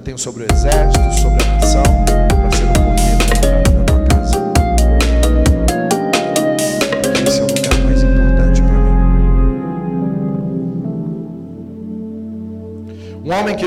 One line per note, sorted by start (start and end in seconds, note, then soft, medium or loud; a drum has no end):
0.49 0.93 F1 loud
0.49 5.87 F3 medium
0.49 4.07 G#3 medium
0.49 0.70 F4 medium
0.49 4.07 G#4 medium
0.49 0.70 F5 medium
0.49 kick loud
0.49 closed hi-hat medium
0.72 0.93 G4 medium
0.72 0.92 G5 medium
0.72 closed hi-hat medium
0.94 1.81 G#1 loud
0.94 1.37 F4 medium
0.94 1.37 F5 loud
0.94 1.16 G5 medium
0.94 kick loud
0.94 closed hi-hat medium
1.17 2.03 F5 medium
1.17 closed hi-hat medium
1.40 snare loud
1.40 closed hi-hat medium
1.62 2.05 D#4 medium
1.62 2.05 D#5 medium
1.62 closed hi-hat medium
1.85 2.28 F1 loud
1.85 kick loud
1.85 closed hi-hat medium
2.07 2.28 F4 medium
2.07 2.29 D#5 medium
2.07 2.28 F5 medium
2.07 closed hi-hat medium
2.30 2.52 F1 loud
2.30 2.51 G4 medium
2.30 3.39 F5 loud
2.30 2.50 G5 loud
2.30 kick loud
2.30 closed hi-hat medium
2.52 2.74 F1 loud
2.52 2.73 F4 medium
2.52 2.73 F5 medium
2.52 snare loud
2.75 3.62 F1 loud
2.75 3.18 D#4 medium
2.75 3.17 D#5 medium
2.75 kick medium
2.75 closed hi-hat medium
2.98 open hi-hat medium
3.20 snare loud
3.20 closed hi-hat soft
3.28 cross-stick loud
3.28 closed hi-hat medium
3.35 closed hi-hat medium
3.43 3.86 C#4 medium
3.43 3.85 C#5 medium
3.43 3.64 D#5 medium
3.43 closed hi-hat medium
3.65 3.87 F1 loud
3.65 kick loud
3.65 closed hi-hat medium
3.88 4.09 C2 loud
3.88 4.09 D#4 medium
3.88 4.08 D#5 medium
3.88 kick loud
3.88 closed hi-hat medium
4.10 4.32 A#1 loud
4.10 5.89 A#3 medium
4.10 5.89 C#4 loud
4.10 4.31 F4 medium
4.10 4.31 F5 loud
4.10 kick loud
4.10 closed hi-hat medium
4.33 4.54 G4 medium
4.33 4.53 G5 medium
4.33 closed hi-hat medium
4.55 5.42 A#1 loud
4.55 4.98 F4 medium
4.55 4.98 F5 medium
4.55 4.77 F5 medium
4.55 kick medium
4.55 closed hi-hat medium
4.78 5.64 D#5 loud
4.78 closed hi-hat medium
5.00 snare loud
5.00 closed hi-hat medium
5.23 5.66 D#4 medium
5.23 5.65 D#5 medium
5.23 closed hi-hat medium
5.46 5.67 A#1 loud
5.46 kick loud
5.46 closed hi-hat medium
5.68 5.89 F4 medium
5.68 5.90 C#5 medium
5.68 5.89 F5 medium
5.68 closed hi-hat medium
5.91 7.69 C#3 medium
5.91 7.69 G#3 medium
5.91 7.69 F4 medium
5.91 6.12 G4 medium
5.91 7.00 D#5 loud
5.91 6.11 G5 loud
5.91 closed hi-hat medium
6.13 6.34 F4 medium
6.13 6.34 F5 medium
6.13 snare loud
6.36 6.79 D#4 medium
6.36 6.78 D#5 medium
6.36 closed hi-hat medium
6.59 open hi-hat medium
6.81 7.02 C#4 medium
6.81 7.01 C#5 medium
6.81 snare loud
6.81 closed hi-hat medium
6.92 cross-stick loud
7.04 7.24 C4 medium
7.04 7.24 C5 medium
7.04 7.25 C#5 medium
7.04 closed hi-hat medium
7.15 snare medium
7.26 7.69 C#4 medium
7.26 7.69 C#5 medium
7.26 closed hi-hat medium
7.49 closed hi-hat medium
7.56 closed hi-hat medium
7.64 closed hi-hat medium
7.71 9.48 F1 loud
7.71 11.90 F3 medium
7.71 9.03 C4 medium
7.71 11.90 C4 medium
7.71 11.90 G#4 loud
7.71 9.03 C5 loud
7.71 snare loud